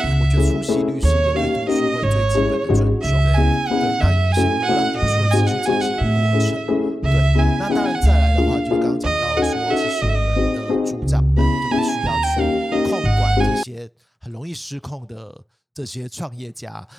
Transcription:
0.01 C#2 E5
0.36 A3 C#4 E4 G#4
0.68 A3 C#4 E4 G#4
1.03 D#2 C#5
1.34 A#3 C#4 D#4 G4 F5
1.67 A#3 C#4 D#4 G4 D#5
2.02 G#1 C#5
2.35 G#3 C#4 E4 G#4
2.69 G#1 G#3 C#4 D#4 F#4
3.02 C#2 E5
3.35 B3 C#4 E4 G#4 G#5
3.68 B3 C#4 E4 G#4 F#5
4.00 F#2 E5
4.32 G#5
4.37 A3 C#4 E4 F#4
4.60 F#5 G#5
4.69 A3 C#4 E4 F#4
4.97 D#5
5.02 G#2
5.31 G#3 C4 D#4 F#4 G#5
5.47 F#5
5.65 G#3 C4 D#4 F#4 G#5
5.81 F#5
5.98 A2 E5
6.33 A3 C#4 E4 G#4
6.68 A3 C#4 E4 G#4
7.03 C#2 E5
7.35 B3 C#4 E4 G#4 G#5
7.69 B3 C#4 E4 G#4 F#5
7.85 G#5
7.95 F#5
8.03 D2 F5
8.37 A#3 D4 F4 G#4
8.70 A#3 D4 F4 G#4
9.04 D#2 D#5
9.37 C#4 D#4 F#4 A4 F#5
9.42 G#5
9.52 F#5
9.70 C#4 D#4 F#4 A4 E5
10.02 G#1 D#5
10.09 E5
10.15 D#5
10.36 C4 D#4 F#4 G#4
10.69 C4 D#4 F#4 G#4
11.02 C#2
11.37 B3 C#4 E4 G#4 B5
11.71 B3 C#4 E4 G#4 G#5
11.78 A5
11.88 G#5
12.03 D#2 A#5
12.23 G5
12.36 A#3 C#4 D#4 G4 F5
12.72 A#3 C#4 D#4 G4 D#5
12.91 D#5
13.04 G#1 F#5
13.36 G#3 C4 D#4 F#4 G#5

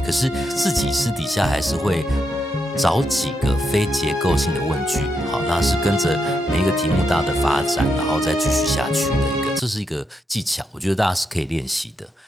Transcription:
Already playing: F4 F5
0.11 C#3
0.33 C#2 C#3
0.56 C#3
0.76 C#2 C#3, taiko
0.99 C#3
1.20 D#4 D#5
1.43 C#3, taiko
1.63 C#2 C#3 C#4 G#4 C#5
1.67 C#5
1.87 taiko mid
2.08 C#2 C#3 A#4, taiko
2.31 C#3
2.54 G#4, taiko mid
2.75 C#3
2.96 C#2 C#3 C4 F4 C5
3.20 C#3
3.39 C#2 C#3 G#4 G#5, taiko
3.44 G#5
3.63 C#3
3.86 C#2 C#3
4.07 C#3
4.29 C#2 C#3 A#4, taiko
4.51 C#3
4.70 F#4 F#5
4.75 G#4 F#5
4.94 C#3, taiko
5.15 C#2 C#3 F4 F5
5.19 A#4 F5
5.40 taiko mid
5.59 C#2 C#3 G#4, taiko
5.83 C#3
6.05 G#4, taiko mid
6.26 C#3
6.47 C#2 C#3 D#4 C5 D#5
6.69 C#3
6.90 C#2 C#3 F4 A#4 F5, taiko
7.13 C#3
7.34 C#2 C#3 G#4
7.56 C#3
7.78 C#2 C#3 D#4 A#4 D#5, taiko
8.00 C#3
8.24 G#4
8.45 C#3, taiko
8.66 C#2 C#3 C#4 C#5
8.90 taiko mid
9.12 C#2 C#3, taiko
9.34 C#3

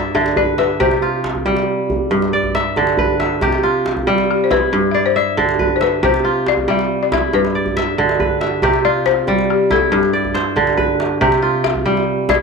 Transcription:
Already playing: G2 E4 D5 E5
0.15 D3 E5, djembe tone
0.26 djembe slap
0.36 B4 D5, djembe bass
0.58 B4 E5, djembe slap
0.80 C3 G4 C5, djembe tone, djembe bass
0.91 djembe slap
1.02 F4
1.24 djembe slap
1.35 djembe bass
1.46 G3, djembe slap, djembe tone
1.56 djembe slap
1.90 djembe bass
2.11 G2, djembe tone
2.22 djembe slap
2.33 D5, djembe slap
2.43 djembe slap, djembe bass
2.55 E5, djembe slap
2.76 D3, djembe tone
2.87 djembe slap
2.97 B4, djembe bass
3.20 E5, djembe slap
3.41 C3 G4, djembe tone, djembe bass
3.52 djembe slap
3.63 F4
3.86 djembe slap
3.97 djembe bass
4.07 G3, djembe slap, djembe tone
4.18 djembe slap
4.31 G4
4.44 C5
4.50 E4 B4, djembe slap, djembe bass
4.73 G2, djembe tone
4.91 D5 E5, djembe slap
5.06 C5, djembe slap
5.16 D5 E5
5.37 D3, djembe tone
5.49 djembe slap
5.59 B4, djembe bass
5.76 C5
5.81 B4 E5, djembe slap
6.03 C3 G4 C5, djembe slap, djembe tone, djembe bass
6.14 djembe slap
6.25 F4, djembe slap
6.46 D5, djembe slap
6.57 djembe bass
6.68 G3 E5, djembe tone
6.79 djembe slap
7.01 D5, djembe slap
7.12 E4 E5, djembe slap, djembe bass
7.33 G2 B4, djembe slap, djembe tone
7.45 djembe slap
7.55 D5, djembe slap
7.66 djembe bass
7.77 E5, djembe slap
7.98 D3, djembe slap, djembe tone
8.09 djembe slap
8.20 B4, djembe bass
8.41 E5, djembe slap
8.62 C3 G4, djembe tone, djembe bass
8.74 djembe slap
8.85 F4 D5
9.06 C5, djembe slap
9.27 G3, djembe slap, djembe tone
9.38 djembe slap
9.50 G4
9.71 E4 A4, djembe slap, djembe bass
9.92 G2 G4, djembe tone
10.03 djembe slap
10.13 D5, djembe slap
10.25 djembe slap, djembe bass
10.34 C5, djembe slap
10.56 D3, djembe tone
10.67 djembe slap
10.77 B4, djembe bass
11.00 djembe slap
11.21 C3 G4, djembe tone, djembe bass
11.32 djembe slap
11.42 F4
11.64 E5, djembe slap
11.75 djembe bass
11.86 G3, djembe slap, djembe tone
11.97 djembe slap
12.29 E4 D5, djembe slap, djembe bass

